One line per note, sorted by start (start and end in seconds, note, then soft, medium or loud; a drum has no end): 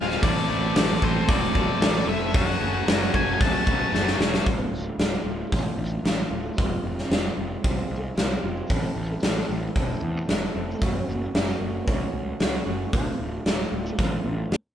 0.00 0.16 D1 medium
0.00 0.20 F3 medium
0.00 0.20 G#3 medium
0.00 0.21 C4 medium
0.00 0.21 F4 medium
0.00 0.23 F5 medium
0.10 snare soft
0.21 0.43 A1 medium
0.21 0.74 A2 loud
0.21 0.75 E3 medium
0.21 0.51 A3 loud
0.21 0.49 C4 loud
0.21 0.48 E4 loud
0.21 0.48 A4 loud
0.21 0.76 D5 medium
0.21 kick loud
0.21 open hi-hat medium
0.48 0.69 A1 medium
0.48 0.73 A3 medium
0.48 0.74 C4 medium
0.48 0.75 E4 medium
0.48 0.76 A4 medium
0.74 0.96 A1 medium
0.74 1.27 A2 medium
0.74 1.28 E3 loud
0.74 1.03 A3 medium
0.74 1.02 C4 medium
0.74 1.01 E4 medium
0.74 1.00 A4 medium
0.74 1.03 D5 medium
0.74 snare loud
0.74 open hi-hat medium
1.00 1.23 A1 medium
1.00 1.28 A3 medium
1.00 1.28 C4 medium
1.00 1.29 E4 medium
1.00 1.30 A4 medium
1.00 1.30 C5 medium
1.00 kick medium
1.27 1.70 E1 medium
1.27 1.80 A2 loud
1.27 1.81 E3 loud
1.27 1.57 A3 medium
1.27 1.55 C4 medium
1.27 1.54 E4 medium
1.27 1.54 A4 medium
1.27 2.09 D5 medium
1.27 kick loud
1.27 open hi-hat medium
1.54 1.80 A3 medium
1.54 1.80 C4 medium
1.54 1.81 E4 medium
1.54 1.83 A4 medium
1.54 kick medium
1.80 2.01 A1 medium
1.80 2.34 A3 medium
1.80 2.32 C4 medium
1.80 2.33 E4 medium
1.80 2.36 A4 medium
1.80 snare loud
1.80 open hi-hat medium
2.07 2.34 F1 medium
2.07 2.35 E5 medium
2.33 2.55 F#1 medium
2.33 2.86 F#2 loud
2.33 2.87 C#3 loud
2.33 2.62 F#3 loud
2.33 2.61 A3 loud
2.33 2.60 C#4 medium
2.33 2.59 F#4 loud
2.33 3.10 F#5 loud
2.33 kick loud
2.33 open hi-hat medium
2.60 2.81 F#1 medium
2.60 2.85 F#3 medium
2.60 2.87 A3 medium
2.60 2.88 C#4 medium
2.60 2.89 F#4 medium
2.85 3.07 F#1 medium
2.85 3.38 F#2 medium
2.85 3.39 C#3 medium
2.85 3.16 F#3 medium
2.85 3.15 A3 medium
2.85 snare loud
2.85 open hi-hat medium
2.89 3.14 C#4 medium
2.89 3.13 F#4 medium
3.01 snare soft
3.14 3.34 F#1 loud
3.14 3.40 F#3 medium
3.14 3.40 A3 medium
3.14 3.41 C#4 medium
3.14 3.42 F#4 medium
3.14 3.33 G#5 loud
3.14 kick medium
3.34 3.40 G#5 medium
3.40 3.82 C#2 loud
3.40 3.92 F#2 medium
3.40 3.93 C#3 medium
3.40 3.68 F#3 medium
3.40 3.67 A3 medium
3.40 3.66 C#4 loud
3.40 3.65 F#4 loud
3.40 4.16 A5 medium
3.40 kick loud
3.40 open hi-hat medium
3.66 3.90 F#3 medium
3.66 3.92 A3 medium
3.66 3.93 C#4 medium
3.66 3.94 F#4 medium
3.66 kick medium
3.92 4.13 F#1 medium
3.92 4.43 F#3 medium
3.92 4.44 A3 medium
3.92 4.45 C#4 medium
3.92 4.45 F#4 medium
3.92 snare medium
4.07 snare medium
4.19 4.39 E1 medium
4.19 snare loud
4.34 snare loud
4.46 4.64 D1 medium
4.46 4.97 D2 medium
4.46 4.97 A2 medium
4.46 4.98 D3 medium
4.46 4.98 A3 medium
4.46 5.00 F4 medium
4.46 kick loud
4.46 open hi-hat soft
4.72 4.90 D1 medium
4.98 5.17 D1 medium
4.98 5.51 D2 medium
4.98 5.50 A2 medium
4.98 5.26 D3 medium
4.98 5.25 A3 medium
4.98 5.24 F4 medium
4.98 snare medium
4.98 open hi-hat soft
5.24 5.43 D1 medium
5.24 5.51 D3 soft
5.24 5.52 A3 medium
5.24 5.53 F4 medium
5.51 5.70 A1 medium
5.51 6.03 A2 medium
5.51 6.04 D3 medium
5.51 6.04 A3 medium
5.51 6.05 F4 medium
5.51 kick medium
5.51 open hi-hat soft
5.78 5.96 A1 medium
6.04 6.23 A1 medium
6.04 6.56 A2 medium
6.04 6.32 D3 medium
6.04 6.30 A3 medium
6.04 6.29 F4 medium
6.04 snare loud
6.04 open hi-hat soft
6.30 6.49 D1 medium
6.30 6.57 D3 medium
6.30 6.56 A3 medium
6.30 6.55 F4 medium
6.56 6.76 F1 medium
6.56 7.08 F2 medium
6.56 7.09 C3 medium
6.56 7.09 F3 medium
6.56 7.09 G#3 medium
6.56 7.11 C4 medium
6.56 7.10 F4 medium
6.56 kick loud
6.56 open hi-hat soft
6.84 7.02 F1 medium
6.98 snare soft
7.09 7.29 F1 medium
7.09 7.63 F2 medium
7.09 7.63 C3 medium
7.09 7.38 F3 medium
7.09 7.37 G#3 medium
7.09 7.37 C4 medium
7.09 7.35 F4 medium
7.09 snare loud
7.09 open hi-hat soft
7.36 7.56 F1 medium
7.36 7.61 F3 soft
7.36 7.62 G#3 medium
7.36 7.63 C4 medium
7.36 7.64 F4 medium
7.63 7.82 C2 medium
7.63 8.14 F3 medium
7.63 8.15 G#3 medium
7.63 8.16 C4 medium
7.63 8.16 F4 medium
7.63 kick loud
7.63 open hi-hat soft
7.90 8.09 C2 medium
8.15 8.35 C2 medium
8.15 8.44 F3 medium
8.15 8.43 G#3 medium
8.15 8.42 C4 medium
8.15 8.41 F4 medium
8.15 snare medium
8.15 open hi-hat soft
8.43 8.62 F1 medium
8.43 8.69 F3 medium
8.43 8.68 G#3 medium
8.43 8.68 C4 medium
8.43 8.68 F4 medium
8.69 8.88 A1 medium
8.69 9.21 A2 medium
8.69 9.21 E3 medium
8.69 9.23 A3 medium
8.69 9.22 C4 medium
8.69 9.23 E4 loud
8.69 9.24 A4 medium
8.69 kick loud
8.69 open hi-hat medium
8.96 9.15 A1 medium
9.22 9.41 A1 medium
9.22 9.75 A2 medium
9.22 9.75 E3 medium
9.22 9.51 A3 medium
9.22 9.49 C4 medium
9.22 9.49 E4 medium
9.22 9.48 A4 medium
9.22 snare medium
9.22 open hi-hat soft
9.49 9.68 A1 medium
9.49 9.74 A3 soft
9.49 9.74 C4 medium
9.49 9.75 E4 medium
9.49 9.77 A4 medium
9.75 9.94 E1 medium
9.75 10.27 A3 medium
9.75 10.27 C4 medium
9.75 10.28 E4 medium
9.75 10.29 A4 medium
9.75 kick loud
9.75 open hi-hat soft
10.02 10.21 E2 medium
10.28 10.47 E1 medium
10.28 10.56 A3 medium
10.28 10.55 C4 medium
10.28 10.54 E4 medium
10.28 10.54 A4 medium
10.28 snare medium
10.28 open hi-hat soft
10.54 10.74 F1 medium
10.54 10.81 A3 medium
10.54 10.80 C4 medium
10.54 10.80 E4 medium
10.54 10.82 A4 medium
10.81 11.00 F#1 medium
10.81 11.32 F#2 medium
10.81 11.33 C#3 medium
10.81 11.33 F#3 medium
10.81 11.34 A3 medium
10.81 11.34 C#4 loud
10.81 11.34 F#4 medium
10.81 kick loud
10.81 open hi-hat soft
11.08 11.26 F#1 medium
11.33 11.53 F#1 medium
11.33 11.87 F#2 medium
11.33 11.87 C#3 medium
11.33 11.61 F#3 medium
11.33 11.61 A3 medium
11.33 11.59 C#4 medium
11.33 11.58 F#4 medium
11.33 snare loud
11.33 open hi-hat soft
11.60 11.79 F#1 medium
11.60 11.85 F#3 medium
11.60 11.86 A3 medium
11.60 11.87 C#4 medium
11.60 11.87 F#4 medium
11.86 12.06 C#2 medium
11.86 12.38 F#3 medium
11.86 12.39 A3 medium
11.86 12.40 C#4 medium
11.86 12.41 F#4 medium
11.86 kick loud
11.86 open hi-hat medium
12.14 12.32 C#2 medium
12.40 12.58 C#2 medium
12.40 12.67 F#3 medium
12.40 12.66 A3 medium
12.40 12.65 C#4 medium
12.40 12.64 F#4 medium
12.40 snare loud
12.40 open hi-hat soft
12.65 12.85 F#1 medium
12.65 12.92 F#3 medium
12.65 12.92 A3 medium
12.65 12.91 C#4 medium
12.65 12.91 F#4 medium
12.92 13.11 D1 medium
12.92 13.43 D2 medium
12.92 13.44 A2 medium
12.92 13.44 D3 medium
12.92 13.45 A3 medium
12.92 13.46 F4 medium
12.92 kick loud
12.92 open hi-hat medium
13.19 13.38 D1 medium
13.44 13.64 D1 medium
13.44 13.98 D2 medium
13.44 13.96 A2 medium
13.44 13.73 D3 medium
13.44 13.72 A3 medium
13.44 13.71 F4 medium
13.44 snare medium
13.44 open hi-hat soft
13.72 13.90 D1 medium
13.72 13.98 D3 soft
13.72 13.98 A3 medium
13.72 13.98 F4 medium
13.97 14.17 A1 medium
13.97 14.49 A2 medium
13.97 14.50 D3 medium
13.97 14.51 A3 medium
13.97 14.52 F4 medium
13.97 kick loud
13.97 open hi-hat soft
14.24 14.43 A1 medium
14.51 14.56 A1 medium
14.51 14.56 A2 medium
14.51 14.56 D3 medium
14.51 14.56 A3 medium
14.51 14.56 F4 medium
14.51 snare medium
14.51 open hi-hat soft